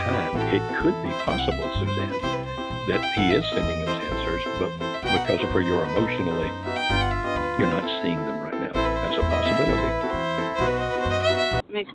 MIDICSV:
0, 0, Header, 1, 5, 480
1, 0, Start_track
1, 0, Tempo, 469851
1, 338, Time_signature, 2, 2, 24, 8
1, 5616, Tempo, 462963
1, 11947, End_track
2, 0, Start_track
2, 0, Title_t, "Violin"
2, 0, Program_c, 0, 40
2, 3, Note_on_c, 0, 75, 87
2, 141, Note_on_c, 0, 71, 99
2, 156, Note_off_c, 0, 75, 0
2, 360, Note_off_c, 0, 71, 0
2, 383, Note_on_c, 0, 69, 90
2, 420, Note_on_c, 0, 67, 74
2, 436, Note_off_c, 0, 69, 0
2, 510, Note_on_c, 0, 69, 85
2, 525, Note_off_c, 0, 67, 0
2, 1078, Note_off_c, 0, 69, 0
2, 1098, Note_on_c, 0, 72, 97
2, 1216, Note_on_c, 0, 76, 98
2, 1232, Note_off_c, 0, 72, 0
2, 1310, Note_off_c, 0, 76, 0
2, 1316, Note_on_c, 0, 79, 100
2, 1425, Note_on_c, 0, 78, 85
2, 1440, Note_off_c, 0, 79, 0
2, 1551, Note_on_c, 0, 76, 83
2, 1566, Note_off_c, 0, 78, 0
2, 1648, Note_on_c, 0, 72, 94
2, 1663, Note_off_c, 0, 76, 0
2, 1889, Note_off_c, 0, 72, 0
2, 1895, Note_on_c, 0, 72, 85
2, 2123, Note_off_c, 0, 72, 0
2, 2153, Note_on_c, 0, 71, 91
2, 2250, Note_off_c, 0, 71, 0
2, 2256, Note_on_c, 0, 72, 104
2, 2381, Note_on_c, 0, 71, 76
2, 2396, Note_off_c, 0, 72, 0
2, 2496, Note_off_c, 0, 71, 0
2, 2502, Note_on_c, 0, 72, 92
2, 2998, Note_on_c, 0, 76, 102
2, 3013, Note_off_c, 0, 72, 0
2, 3096, Note_on_c, 0, 79, 101
2, 3111, Note_off_c, 0, 76, 0
2, 3247, Note_on_c, 0, 78, 101
2, 3262, Note_off_c, 0, 79, 0
2, 3376, Note_on_c, 0, 76, 89
2, 3391, Note_off_c, 0, 78, 0
2, 3481, Note_off_c, 0, 76, 0
2, 3496, Note_on_c, 0, 75, 86
2, 3944, Note_on_c, 0, 72, 101
2, 3960, Note_off_c, 0, 75, 0
2, 3961, Note_on_c, 0, 75, 74
2, 3976, Note_off_c, 0, 72, 0
2, 3999, Note_on_c, 0, 72, 89
2, 4014, Note_off_c, 0, 75, 0
2, 4062, Note_off_c, 0, 72, 0
2, 4072, Note_on_c, 0, 72, 100
2, 4864, Note_off_c, 0, 72, 0
2, 4900, Note_on_c, 0, 72, 84
2, 5047, Note_on_c, 0, 76, 90
2, 5062, Note_off_c, 0, 72, 0
2, 5142, Note_off_c, 0, 76, 0
2, 5148, Note_on_c, 0, 79, 102
2, 5269, Note_on_c, 0, 78, 88
2, 5284, Note_off_c, 0, 79, 0
2, 5370, Note_off_c, 0, 78, 0
2, 5376, Note_on_c, 0, 76, 86
2, 5489, Note_off_c, 0, 76, 0
2, 5506, Note_on_c, 0, 72, 74
2, 5726, Note_off_c, 0, 72, 0
2, 5745, Note_on_c, 0, 72, 83
2, 5967, Note_off_c, 0, 72, 0
2, 6002, Note_on_c, 0, 71, 73
2, 6096, Note_on_c, 0, 72, 81
2, 6112, Note_off_c, 0, 71, 0
2, 6203, Note_off_c, 0, 72, 0
2, 6209, Note_on_c, 0, 71, 77
2, 6311, Note_on_c, 0, 72, 74
2, 6327, Note_off_c, 0, 71, 0
2, 6795, Note_off_c, 0, 72, 0
2, 6801, Note_on_c, 0, 76, 87
2, 6924, Note_on_c, 0, 79, 104
2, 6940, Note_off_c, 0, 76, 0
2, 7187, Note_on_c, 0, 78, 80
2, 7202, Note_off_c, 0, 79, 0
2, 7286, Note_on_c, 0, 76, 76
2, 7301, Note_off_c, 0, 78, 0
2, 7417, Note_off_c, 0, 76, 0
2, 7428, Note_on_c, 0, 75, 79
2, 7550, Note_on_c, 0, 71, 78
2, 7565, Note_off_c, 0, 75, 0
2, 7790, Note_off_c, 0, 71, 0
2, 7800, Note_on_c, 0, 72, 88
2, 7917, Note_on_c, 0, 71, 78
2, 7932, Note_off_c, 0, 72, 0
2, 8013, Note_on_c, 0, 69, 77
2, 8029, Note_off_c, 0, 71, 0
2, 8502, Note_off_c, 0, 69, 0
2, 8979, Note_on_c, 0, 72, 98
2, 9095, Note_on_c, 0, 71, 78
2, 9110, Note_off_c, 0, 72, 0
2, 9206, Note_on_c, 0, 72, 84
2, 9222, Note_off_c, 0, 71, 0
2, 9345, Note_on_c, 0, 71, 74
2, 9361, Note_off_c, 0, 72, 0
2, 9453, Note_on_c, 0, 72, 92
2, 9468, Note_off_c, 0, 71, 0
2, 9550, Note_off_c, 0, 72, 0
2, 9556, Note_on_c, 0, 76, 68
2, 9574, Note_on_c, 0, 75, 82
2, 9589, Note_off_c, 0, 76, 0
2, 9696, Note_off_c, 0, 75, 0
2, 9702, Note_on_c, 0, 76, 109
2, 9816, Note_off_c, 0, 76, 0
2, 9821, Note_on_c, 0, 76, 91
2, 10048, Note_on_c, 0, 72, 82
2, 10064, Note_off_c, 0, 76, 0
2, 10164, Note_on_c, 0, 71, 86
2, 10180, Note_off_c, 0, 72, 0
2, 10292, Note_on_c, 0, 69, 81
2, 10307, Note_off_c, 0, 71, 0
2, 10392, Note_on_c, 0, 72, 106
2, 10407, Note_off_c, 0, 69, 0
2, 10767, Note_off_c, 0, 72, 0
2, 10853, Note_on_c, 0, 72, 93
2, 10979, Note_on_c, 0, 71, 91
2, 10994, Note_off_c, 0, 72, 0
2, 11088, Note_on_c, 0, 72, 81
2, 11103, Note_off_c, 0, 71, 0
2, 11113, Note_on_c, 0, 75, 62
2, 11128, Note_off_c, 0, 72, 0
2, 11216, Note_on_c, 0, 71, 88
2, 11232, Note_off_c, 0, 75, 0
2, 11310, Note_off_c, 0, 71, 0
2, 11317, Note_on_c, 0, 72, 92
2, 11431, Note_on_c, 0, 75, 94
2, 11447, Note_off_c, 0, 72, 0
2, 11539, Note_off_c, 0, 75, 0
2, 11545, Note_on_c, 0, 76, 110
2, 11691, Note_off_c, 0, 76, 0
2, 11696, Note_on_c, 0, 76, 105
2, 11928, Note_off_c, 0, 76, 0
2, 11947, End_track
3, 0, Start_track
3, 0, Title_t, "Accordion"
3, 0, Program_c, 1, 21
3, 0, Note_on_c, 1, 67, 114
3, 356, Note_on_c, 1, 66, 102
3, 362, Note_off_c, 1, 67, 0
3, 828, Note_on_c, 1, 64, 73
3, 844, Note_off_c, 1, 66, 0
3, 1273, Note_off_c, 1, 64, 0
3, 5154, Note_on_c, 1, 63, 83
3, 7063, Note_on_c, 1, 65, 120
3, 7131, Note_off_c, 1, 63, 0
3, 8034, Note_on_c, 1, 64, 91
3, 8056, Note_off_c, 1, 65, 0
3, 8711, Note_off_c, 1, 64, 0
3, 9005, Note_on_c, 1, 64, 112
3, 10901, Note_on_c, 1, 66, 127
3, 10969, Note_off_c, 1, 64, 0
3, 11947, Note_off_c, 1, 66, 0
3, 11947, End_track
4, 0, Start_track
4, 0, Title_t, "Upright piano"
4, 0, Program_c, 2, 0
4, 101, Note_on_c, 2, 63, 65
4, 102, Note_on_c, 2, 59, 72
4, 106, Note_on_c, 2, 66, 75
4, 220, Note_off_c, 2, 59, 0
4, 220, Note_off_c, 2, 63, 0
4, 222, Note_off_c, 2, 66, 0
4, 354, Note_on_c, 2, 60, 66
4, 354, Note_on_c, 2, 64, 70
4, 362, Note_on_c, 2, 69, 77
4, 527, Note_off_c, 2, 60, 0
4, 527, Note_off_c, 2, 64, 0
4, 531, Note_off_c, 2, 69, 0
4, 704, Note_on_c, 2, 69, 71
4, 707, Note_on_c, 2, 64, 46
4, 708, Note_on_c, 2, 60, 56
4, 883, Note_off_c, 2, 69, 0
4, 884, Note_off_c, 2, 64, 0
4, 885, Note_off_c, 2, 60, 0
4, 1070, Note_on_c, 2, 60, 60
4, 1071, Note_on_c, 2, 64, 62
4, 1072, Note_on_c, 2, 67, 66
4, 1186, Note_off_c, 2, 60, 0
4, 1187, Note_off_c, 2, 64, 0
4, 1188, Note_off_c, 2, 67, 0
4, 1322, Note_on_c, 2, 64, 66
4, 1323, Note_on_c, 2, 60, 76
4, 1325, Note_on_c, 2, 67, 75
4, 1493, Note_off_c, 2, 64, 0
4, 1494, Note_off_c, 2, 60, 0
4, 1495, Note_off_c, 2, 67, 0
4, 1671, Note_on_c, 2, 64, 56
4, 1673, Note_on_c, 2, 67, 55
4, 1676, Note_on_c, 2, 60, 55
4, 1848, Note_off_c, 2, 64, 0
4, 1849, Note_off_c, 2, 67, 0
4, 1851, Note_off_c, 2, 60, 0
4, 2032, Note_on_c, 2, 60, 60
4, 2033, Note_on_c, 2, 67, 67
4, 2035, Note_on_c, 2, 64, 59
4, 2149, Note_off_c, 2, 60, 0
4, 2149, Note_off_c, 2, 67, 0
4, 2150, Note_off_c, 2, 64, 0
4, 2281, Note_on_c, 2, 60, 69
4, 2282, Note_on_c, 2, 64, 73
4, 2289, Note_on_c, 2, 67, 81
4, 2453, Note_off_c, 2, 60, 0
4, 2454, Note_off_c, 2, 64, 0
4, 2457, Note_off_c, 2, 67, 0
4, 2630, Note_on_c, 2, 67, 68
4, 2632, Note_on_c, 2, 60, 60
4, 2635, Note_on_c, 2, 64, 46
4, 2808, Note_off_c, 2, 67, 0
4, 2809, Note_off_c, 2, 60, 0
4, 2811, Note_off_c, 2, 64, 0
4, 2984, Note_on_c, 2, 64, 68
4, 2985, Note_on_c, 2, 67, 76
4, 2987, Note_on_c, 2, 60, 64
4, 3105, Note_off_c, 2, 64, 0
4, 3105, Note_off_c, 2, 67, 0
4, 3106, Note_off_c, 2, 60, 0
4, 3234, Note_on_c, 2, 60, 69
4, 3237, Note_on_c, 2, 69, 81
4, 3243, Note_on_c, 2, 64, 66
4, 3410, Note_off_c, 2, 60, 0
4, 3411, Note_off_c, 2, 69, 0
4, 3414, Note_off_c, 2, 64, 0
4, 3595, Note_on_c, 2, 69, 63
4, 3597, Note_on_c, 2, 64, 54
4, 3600, Note_on_c, 2, 60, 61
4, 3770, Note_off_c, 2, 69, 0
4, 3771, Note_off_c, 2, 64, 0
4, 3772, Note_off_c, 2, 60, 0
4, 3953, Note_on_c, 2, 69, 77
4, 3955, Note_on_c, 2, 64, 63
4, 3956, Note_on_c, 2, 60, 64
4, 4069, Note_off_c, 2, 69, 0
4, 4070, Note_off_c, 2, 60, 0
4, 4070, Note_off_c, 2, 64, 0
4, 4202, Note_on_c, 2, 64, 62
4, 4204, Note_on_c, 2, 60, 69
4, 4206, Note_on_c, 2, 69, 81
4, 4373, Note_off_c, 2, 60, 0
4, 4373, Note_off_c, 2, 64, 0
4, 4375, Note_off_c, 2, 69, 0
4, 4550, Note_on_c, 2, 60, 56
4, 4552, Note_on_c, 2, 64, 56
4, 4559, Note_on_c, 2, 69, 69
4, 4726, Note_off_c, 2, 60, 0
4, 4727, Note_off_c, 2, 64, 0
4, 4730, Note_off_c, 2, 69, 0
4, 4906, Note_on_c, 2, 60, 62
4, 4913, Note_on_c, 2, 69, 76
4, 4914, Note_on_c, 2, 64, 58
4, 5023, Note_off_c, 2, 60, 0
4, 5027, Note_off_c, 2, 64, 0
4, 5027, Note_off_c, 2, 69, 0
4, 5144, Note_on_c, 2, 59, 65
4, 5149, Note_on_c, 2, 63, 61
4, 5151, Note_on_c, 2, 66, 84
4, 5321, Note_off_c, 2, 59, 0
4, 5324, Note_off_c, 2, 63, 0
4, 5325, Note_off_c, 2, 66, 0
4, 5506, Note_on_c, 2, 59, 61
4, 5507, Note_on_c, 2, 66, 68
4, 5509, Note_on_c, 2, 63, 53
4, 5682, Note_off_c, 2, 59, 0
4, 5682, Note_off_c, 2, 66, 0
4, 5683, Note_off_c, 2, 63, 0
4, 5865, Note_on_c, 2, 59, 62
4, 5866, Note_on_c, 2, 63, 58
4, 5871, Note_on_c, 2, 66, 70
4, 5983, Note_off_c, 2, 59, 0
4, 5984, Note_off_c, 2, 63, 0
4, 5986, Note_off_c, 2, 66, 0
4, 6097, Note_on_c, 2, 59, 71
4, 6097, Note_on_c, 2, 69, 82
4, 6099, Note_on_c, 2, 63, 69
4, 6280, Note_off_c, 2, 59, 0
4, 6280, Note_off_c, 2, 69, 0
4, 6281, Note_off_c, 2, 63, 0
4, 6457, Note_on_c, 2, 63, 51
4, 6458, Note_on_c, 2, 69, 65
4, 6460, Note_on_c, 2, 59, 61
4, 6641, Note_off_c, 2, 63, 0
4, 6642, Note_off_c, 2, 69, 0
4, 6643, Note_off_c, 2, 59, 0
4, 6818, Note_on_c, 2, 59, 64
4, 6819, Note_on_c, 2, 63, 60
4, 6827, Note_on_c, 2, 66, 67
4, 6943, Note_off_c, 2, 59, 0
4, 6943, Note_off_c, 2, 63, 0
4, 6947, Note_off_c, 2, 66, 0
4, 7065, Note_on_c, 2, 62, 59
4, 7065, Note_on_c, 2, 67, 83
4, 7067, Note_on_c, 2, 59, 71
4, 7247, Note_off_c, 2, 62, 0
4, 7247, Note_off_c, 2, 67, 0
4, 7248, Note_off_c, 2, 59, 0
4, 7422, Note_on_c, 2, 59, 56
4, 7422, Note_on_c, 2, 67, 62
4, 7428, Note_on_c, 2, 62, 51
4, 7605, Note_off_c, 2, 59, 0
4, 7606, Note_off_c, 2, 67, 0
4, 7608, Note_off_c, 2, 62, 0
4, 7786, Note_on_c, 2, 59, 67
4, 7786, Note_on_c, 2, 62, 64
4, 7793, Note_on_c, 2, 67, 74
4, 7908, Note_off_c, 2, 59, 0
4, 7908, Note_off_c, 2, 62, 0
4, 7911, Note_off_c, 2, 67, 0
4, 8030, Note_on_c, 2, 60, 72
4, 8030, Note_on_c, 2, 64, 69
4, 8033, Note_on_c, 2, 69, 67
4, 8210, Note_off_c, 2, 60, 0
4, 8210, Note_off_c, 2, 64, 0
4, 8212, Note_off_c, 2, 69, 0
4, 8385, Note_on_c, 2, 60, 58
4, 8390, Note_on_c, 2, 64, 55
4, 8395, Note_on_c, 2, 69, 64
4, 8568, Note_off_c, 2, 60, 0
4, 8570, Note_off_c, 2, 64, 0
4, 8572, Note_off_c, 2, 69, 0
4, 8751, Note_on_c, 2, 64, 65
4, 8753, Note_on_c, 2, 60, 77
4, 8755, Note_on_c, 2, 69, 89
4, 8870, Note_off_c, 2, 64, 0
4, 8871, Note_off_c, 2, 60, 0
4, 8873, Note_off_c, 2, 69, 0
4, 8988, Note_on_c, 2, 64, 74
4, 8995, Note_on_c, 2, 60, 73
4, 8997, Note_on_c, 2, 69, 87
4, 9169, Note_off_c, 2, 64, 0
4, 9172, Note_off_c, 2, 60, 0
4, 9173, Note_off_c, 2, 69, 0
4, 9344, Note_on_c, 2, 60, 64
4, 9350, Note_on_c, 2, 64, 57
4, 9351, Note_on_c, 2, 69, 65
4, 9526, Note_off_c, 2, 60, 0
4, 9529, Note_off_c, 2, 64, 0
4, 9530, Note_off_c, 2, 69, 0
4, 9716, Note_on_c, 2, 60, 76
4, 9716, Note_on_c, 2, 64, 66
4, 9721, Note_on_c, 2, 69, 79
4, 9832, Note_off_c, 2, 60, 0
4, 9832, Note_off_c, 2, 64, 0
4, 9834, Note_off_c, 2, 69, 0
4, 9959, Note_on_c, 2, 60, 72
4, 9963, Note_on_c, 2, 64, 75
4, 9966, Note_on_c, 2, 69, 85
4, 10133, Note_off_c, 2, 60, 0
4, 10135, Note_off_c, 2, 64, 0
4, 10136, Note_off_c, 2, 69, 0
4, 10316, Note_on_c, 2, 60, 67
4, 10317, Note_on_c, 2, 64, 53
4, 10320, Note_on_c, 2, 66, 68
4, 10491, Note_off_c, 2, 60, 0
4, 10491, Note_off_c, 2, 64, 0
4, 10492, Note_off_c, 2, 66, 0
4, 10675, Note_on_c, 2, 60, 63
4, 10680, Note_on_c, 2, 64, 62
4, 10680, Note_on_c, 2, 69, 88
4, 10789, Note_off_c, 2, 60, 0
4, 10792, Note_off_c, 2, 64, 0
4, 10792, Note_off_c, 2, 69, 0
4, 10912, Note_on_c, 2, 59, 83
4, 10917, Note_on_c, 2, 63, 70
4, 10920, Note_on_c, 2, 66, 89
4, 11087, Note_off_c, 2, 59, 0
4, 11089, Note_off_c, 2, 63, 0
4, 11091, Note_off_c, 2, 66, 0
4, 11269, Note_on_c, 2, 59, 64
4, 11271, Note_on_c, 2, 63, 57
4, 11276, Note_on_c, 2, 66, 67
4, 11445, Note_off_c, 2, 59, 0
4, 11445, Note_off_c, 2, 63, 0
4, 11448, Note_off_c, 2, 66, 0
4, 11624, Note_on_c, 2, 63, 72
4, 11626, Note_on_c, 2, 59, 65
4, 11626, Note_on_c, 2, 66, 68
4, 11741, Note_off_c, 2, 63, 0
4, 11742, Note_off_c, 2, 59, 0
4, 11742, Note_off_c, 2, 66, 0
4, 11871, Note_on_c, 2, 59, 84
4, 11875, Note_on_c, 2, 63, 76
4, 11875, Note_on_c, 2, 66, 90
4, 11947, Note_off_c, 2, 59, 0
4, 11947, Note_off_c, 2, 63, 0
4, 11947, Note_off_c, 2, 66, 0
4, 11947, End_track
5, 0, Start_track
5, 0, Title_t, "Upright bass"
5, 0, Program_c, 3, 32
5, 0, Note_on_c, 3, 42, 88
5, 147, Note_off_c, 3, 42, 0
5, 334, Note_on_c, 3, 33, 87
5, 625, Note_off_c, 3, 33, 0
5, 820, Note_on_c, 3, 40, 92
5, 1109, Note_off_c, 3, 40, 0
5, 1293, Note_on_c, 3, 36, 86
5, 1585, Note_off_c, 3, 36, 0
5, 1786, Note_on_c, 3, 43, 83
5, 2074, Note_off_c, 3, 43, 0
5, 2277, Note_on_c, 3, 36, 92
5, 2562, Note_off_c, 3, 36, 0
5, 2761, Note_on_c, 3, 35, 89
5, 3044, Note_off_c, 3, 35, 0
5, 3236, Note_on_c, 3, 33, 87
5, 3521, Note_off_c, 3, 33, 0
5, 3707, Note_on_c, 3, 40, 96
5, 3994, Note_off_c, 3, 40, 0
5, 4174, Note_on_c, 3, 33, 78
5, 4464, Note_off_c, 3, 33, 0
5, 4658, Note_on_c, 3, 40, 88
5, 4946, Note_off_c, 3, 40, 0
5, 5134, Note_on_c, 3, 35, 78
5, 5422, Note_off_c, 3, 35, 0
5, 5615, Note_on_c, 3, 42, 86
5, 5906, Note_off_c, 3, 42, 0
5, 6097, Note_on_c, 3, 35, 88
5, 6388, Note_off_c, 3, 35, 0
5, 6577, Note_on_c, 3, 42, 83
5, 6869, Note_off_c, 3, 42, 0
5, 7065, Note_on_c, 3, 31, 97
5, 7355, Note_off_c, 3, 31, 0
5, 7535, Note_on_c, 3, 38, 83
5, 7828, Note_off_c, 3, 38, 0
5, 8983, Note_on_c, 3, 33, 91
5, 9272, Note_off_c, 3, 33, 0
5, 9471, Note_on_c, 3, 40, 97
5, 9758, Note_off_c, 3, 40, 0
5, 9943, Note_on_c, 3, 33, 93
5, 10232, Note_off_c, 3, 33, 0
5, 10419, Note_on_c, 3, 40, 87
5, 10708, Note_off_c, 3, 40, 0
5, 10891, Note_on_c, 3, 35, 101
5, 11181, Note_off_c, 3, 35, 0
5, 11375, Note_on_c, 3, 42, 97
5, 11663, Note_off_c, 3, 42, 0
5, 11853, Note_on_c, 3, 35, 98
5, 11947, Note_off_c, 3, 35, 0
5, 11947, End_track
0, 0, End_of_file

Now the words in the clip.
time. It could be possible, Suzanne, that he is sending those answers, but because of where you're emotionally, you're not seeing them right now. That's a possibility. Makes